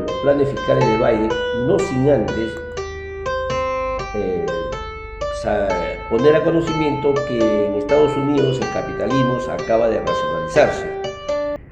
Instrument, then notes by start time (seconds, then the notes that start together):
cuban tres
0.08 C5
0.57 C5
0.81 A4
1.30 B4
1.79 G4
2.28 B4
2.77 G4
3.26 C5
3.50 C4
3.99 G4
4.48 C5
4.72 A4
5.21 D5
5.70 A4
6.19 C5
6.67 A4
7.16 D5
7.41 D4
7.89 A4
8.37 B4
8.62 G4
9.10 C5
9.59 G4
10.07 C5
10.56 G4
11.04 D5
11.29 D4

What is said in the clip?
los planes fiscales de Biden, no sin antes eh, poner a conocimiento que en Estados Unidos el capitalismo acaba de racionalizarse.